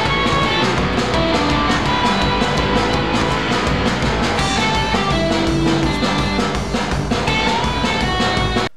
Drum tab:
CC |x---x---x---x---|x---x---x---x---|x---x---x-------|x---------------|
HH |----------------|----------------|----------------|----o---o---o---|
SD |--o---o---o---o-|--o---o---o---o-|--o---o---o-o-o-|--o---o---o---o-|
BD |o--oo---o---o---|o--oo---o---o---|o--oo---o---o---|o---o---o---o---|

CC |----------------|x---------------|
HH |o---o---o---o---|----o---o---o---|
SD |--o---o---o---o-|--o---o---o---o-|
BD |o---o---o---o---|o---o---o---o---|